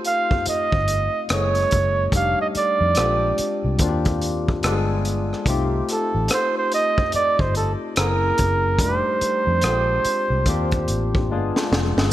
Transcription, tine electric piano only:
0.00 1.25 A3 medium
0.00 1.25 C4 medium
0.00 1.26 D#4 medium
0.00 1.26 F4 medium
0.00 1.27 G4 medium
1.30 2.13 G#3 medium
1.30 2.13 A#3 medium
1.30 2.13 C#4 medium
1.30 2.13 E4 soft
1.30 2.14 G#4 medium
2.13 2.96 G3 medium
2.13 2.96 A3 medium
2.13 2.96 D4 medium
2.13 2.97 D#4 medium
2.13 2.97 G4 medium
2.96 3.79 G#3 medium
2.96 3.79 C4 medium
2.96 3.79 D4 medium
2.96 3.80 F4 medium
2.96 3.80 G4 medium
3.79 4.63 A#3 medium
3.79 4.63 C4 medium
3.79 4.63 D4 medium
3.79 4.64 F4 medium
3.79 3.89 F#4 medium
3.88 4.65 G4 medium
4.63 5.46 G#3 medium
4.63 5.47 B3 medium
4.63 5.47 D4 medium
4.63 5.47 F4 medium
4.63 4.72 G4 medium
4.72 5.51 G#4 medium
5.45 7.91 A3 medium
5.45 7.92 C4 medium
5.45 7.93 D#4 medium
5.45 7.93 F4 medium
5.50 7.94 G4 medium
7.97 8.80 A#3 medium
7.97 8.80 C4 medium
7.97 8.80 C#4 medium
7.97 8.81 E4 soft
7.97 8.81 G#4 medium
8.80 9.63 G3 medium
8.80 9.63 A3 medium
8.80 9.64 D4 soft
8.80 9.64 D#4 medium
8.80 8.89 F4 medium
8.89 9.65 G4 medium
9.64 10.47 G#3 medium
9.64 10.46 C4 medium
9.64 10.47 D4 medium
9.64 10.47 F4 medium
9.64 10.48 G4 medium
10.47 11.30 A#3 medium
10.47 11.30 C4 medium
10.47 11.30 D4 medium
10.47 11.31 F4 medium
10.47 11.31 G4 medium
11.30 12.12 G#3 medium
11.30 11.38 A#3 soft
11.30 12.12 D4 medium
11.30 12.12 F4 medium
11.30 12.12 G#4 medium
11.37 12.12 B3 medium

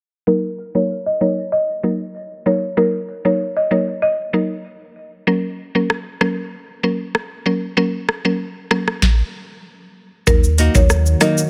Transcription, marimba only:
0.27 0.39 A#4 medium
0.75 0.86 C#5 medium
1.06 1.17 D#5 medium
1.21 1.33 C#5 medium
1.52 1.97 D#5 loud
2.46 2.58 C#5 medium
2.77 2.89 A#4 medium
3.25 3.36 C#5 medium
3.57 3.67 D#5 medium
3.71 3.83 C#5 medium
4.02 4.47 D#5 loud
10.27 10.39 A#4 loud
10.75 10.86 C#5 medium
11.21 11.33 D#5 medium

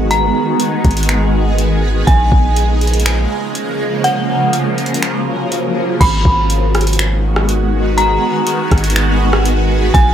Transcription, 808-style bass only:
0.00 0.31 G#1 loud
0.85 2.04 G#1 loud
2.07 2.31 A#1 loud
2.32 3.26 A#1 loud
6.01 6.24 G#1 loud
6.25 8.18 G#1 loud
8.72 9.90 G#1 loud
9.95 10.14 A#1 loud

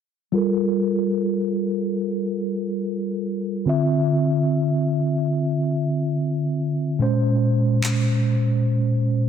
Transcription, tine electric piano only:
0.32 3.62 G3 medium
0.32 3.63 F4 medium
0.32 3.63 A4 medium
0.32 3.64 A#4 medium
3.66 6.95 D3 medium
3.66 6.96 C4 medium
3.66 6.97 F4 medium
3.66 6.97 E5 medium
6.99 9.28 A#2 medium
6.99 9.28 G#3 medium
6.99 9.28 C#4 medium
6.99 9.28 C5 medium

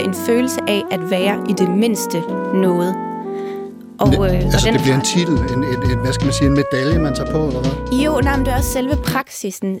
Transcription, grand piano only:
0.00 0.70 G2 medium
0.00 0.70 F#3 medium
0.00 0.71 B3 medium
0.00 0.71 C#4 medium
0.00 0.71 D4 medium
0.00 0.71 A4 medium
1.19 1.52 F#3 medium
1.19 1.53 A#3 medium
1.19 1.53 B3 medium
1.19 1.53 D4 medium
1.19 1.53 G#4 medium
1.55 2.20 F#3 medium
1.55 2.21 A#3 medium
1.55 2.21 B3 medium
1.55 2.21 D4 medium
1.55 2.21 G#4 medium
2.27 2.63 F#3 medium
2.27 2.63 G#3 medium
2.27 2.62 B3 medium
2.27 2.63 D4 medium
2.27 2.64 E4 medium
2.62 3.92 F3 medium
2.62 3.92 A3 medium
2.62 3.92 B3 medium
2.62 3.93 D4 medium
2.62 3.93 G4 medium
4.05 4.38 F#3 medium
4.05 4.38 A3 medium
4.05 4.38 C#4 medium
4.05 4.39 E4 medium
4.05 4.39 F#4 medium
4.41 5.06 F#3 medium
4.41 5.06 A3 medium
4.41 5.07 C#4 medium
4.41 5.07 E4 medium
4.41 5.07 A4 medium
5.12 6.41 F#3 medium
5.12 6.42 A3 medium
5.12 6.42 C#4 medium
5.12 6.42 E4 medium
5.12 6.42 A4 medium
6.91 7.24 D#3 medium
6.91 7.24 A3 medium
6.91 7.24 B3 medium
6.91 7.24 C#4 medium
6.91 7.25 F#4 medium
7.26 7.92 D#3 medium
7.26 7.92 A3 medium
7.26 7.92 B3 medium
7.26 7.93 C#4 medium
7.26 7.93 A4 medium
7.98 9.22 D#3 medium
7.98 9.22 A3 medium
7.98 9.22 B3 medium
7.98 9.22 C#4 medium
7.98 8.08 F4 medium
8.06 9.22 F#4 medium

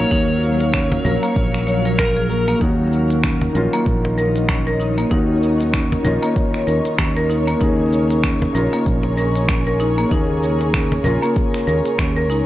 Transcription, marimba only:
0.11 0.29 D#4 medium
0.74 1.04 C#4 medium
1.05 1.22 A#4 medium
1.23 1.66 A#3 medium
1.67 1.85 C#5 medium
1.85 1.97 A#4 medium
1.98 2.16 A#4 medium
2.17 2.29 G#4 medium
2.30 2.47 A#3 medium
2.48 2.60 A#3 medium
2.61 2.78 D#4 medium
3.24 3.54 C#4 medium
3.55 3.72 A#4 medium
3.73 4.16 A#3 medium
4.18 4.28 A#4 medium
4.49 4.65 C#4 medium
4.67 4.79 A#4 medium
4.80 4.96 D#4 medium
4.98 5.10 A#3 medium
5.11 5.28 D#4 medium
5.73 6.04 C#4 medium
6.05 6.22 A#4 medium
6.23 6.66 A#3 medium
6.67 6.78 A#4 medium
6.99 7.15 C#4 medium
7.17 7.29 A#4 medium
7.30 7.46 D#4 medium
7.48 7.60 A#3 loud
7.61 7.78 D#4 medium
8.23 8.54 C#4 medium
8.55 8.72 A#4 medium
8.73 9.16 A#3 medium
9.18 9.28 A#4 medium
9.49 9.65 C#4 medium
9.67 9.79 A#4 medium
9.80 9.96 D#4 medium
9.98 10.10 A#3 loud
10.11 10.29 D#4 medium
10.74 11.04 C#4 medium
11.05 11.22 A#4 medium
11.23 11.66 A#3 loud
11.67 11.78 A#4 medium
11.98 12.15 C#4 medium
12.17 12.29 A#4 medium
12.30 12.46 D#4 medium

